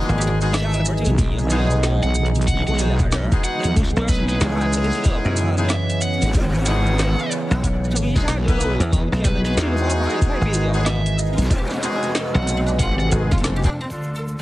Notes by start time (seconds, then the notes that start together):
Already playing: E3 G#3 B3 D#4 F#4 G#4 B4 C#5 D#5 G#5
0.09 G#1, maracas
0.21 closed hi-hat, maracas
0.41 G#3 B3 D#4 F#4 G#4, closed hi-hat, maracas
0.54 E5, snare, closed hi-hat, maracas
0.73 closed hi-hat, maracas
0.85 maracas
1.05 B1, closed hi-hat, maracas
1.18 kick, closed hi-hat, maracas
1.39 maracas
1.50 G#3 B3 D#4 F#4 G#4, closed hi-hat, maracas
1.70 maracas
1.83 snare, closed hi-hat, maracas
2.03 B1 F#5, maracas
2.15 closed hi-hat, maracas
2.26 closed hi-hat
2.35 closed hi-hat, maracas
2.41 closed hi-hat
2.47 F#5, kick, closed hi-hat, maracas
2.67 B1 F#5, maracas
2.79 G#3 B3 D#4 F#4 G#4, closed hi-hat, maracas
2.99 kick, closed hi-hat, maracas
3.12 snare, closed hi-hat, maracas
3.32 G#3 B3 D#4 F#4 G#4, kick, closed hi-hat, maracas
3.44 G#3 B3 D#4 F#4 G#4 F#5, maracas
3.64 E2 F#5, closed hi-hat, maracas
3.76 C#2 C#3 E3 B3, kick, closed hi-hat, maracas
3.84 B4
3.96 B1 C#5, snare, maracas
4.08 G#3 B3 D#4 E4 G#4 B4, kick, snare, closed hi-hat, maracas
4.19 snare
4.29 B4 G#5, snare, maracas
4.35 snare
4.40 C#2, snare, closed hi-hat, maracas
4.61 maracas
4.73 closed hi-hat, maracas
4.84 closed hi-hat
4.92 closed hi-hat, maracas
5.04 kick, closed hi-hat, maracas
5.25 F#2, maracas
5.36 closed hi-hat, maracas
5.57 G#3 B3 D#4 E4 G#4, closed hi-hat, maracas
5.69 E5, snare, closed hi-hat, maracas
5.90 closed hi-hat, maracas
6.01 F#5, maracas
6.22 G#1, closed hi-hat, maracas
6.34 kick, closed hi-hat, maracas
6.54 maracas
6.66 G#3 B3 D#4 E4 G#4 F#5, closed hi-hat, maracas
6.86 maracas
6.98 snare, closed hi-hat, maracas
7.19 maracas
7.32 closed hi-hat, maracas
7.51 B1, maracas
7.64 kick, closed hi-hat, maracas
7.84 maracas
7.96 closed hi-hat, maracas
8.16 B1 G#3 B3 D#4 E4 G#4, kick, snare, closed hi-hat, maracas
8.28 B1, snare, closed hi-hat, maracas
8.48 B3 D#4 E4 B4, kick, closed hi-hat, maracas
8.60 maracas
8.80 E2, closed hi-hat, maracas
8.92 E2 E3 D#4 G#4, kick, closed hi-hat, maracas
9.12 B1, snare, maracas
9.24 G#3 B3 D#4 F#4 G#4 B4, kick, snare, closed hi-hat, maracas
9.45 B4, maracas
9.53 E2 D#5
9.57 snare, closed hi-hat, maracas
9.78 maracas
9.90 closed hi-hat, maracas
10.10 maracas
10.22 kick, closed hi-hat, maracas
10.41 G#1, maracas
10.54 closed hi-hat, maracas
10.73 G#3 B3 D#4 F#4 G#4, closed hi-hat, maracas
10.85 E5, snare, closed hi-hat, maracas
11.06 closed hi-hat, maracas
11.19 maracas
11.38 B1, closed hi-hat, maracas
11.50 G#3 F#4 B4, kick, closed hi-hat, maracas
11.70 snare, maracas
11.74 snare
11.77 snare
11.80 G#3 B3 D#4 F#4 G#4, snare
11.83 snare, closed hi-hat, maracas
12.03 closed hi-hat, maracas
12.15 snare, closed hi-hat, maracas
12.35 B1 F#5, maracas
12.47 closed hi-hat, maracas
12.68 maracas
12.79 G#1 F#5, kick, closed hi-hat, maracas
12.99 F#5, maracas
13.11 G#1 G#3 B3 D#4 F#4 G#4, closed hi-hat, maracas
13.31 F#1, kick, snare, maracas
13.38 closed hi-hat
13.44 snare, closed hi-hat, maracas
13.63 G#3 B3 D#4 F#4 G#4, kick, closed hi-hat, maracas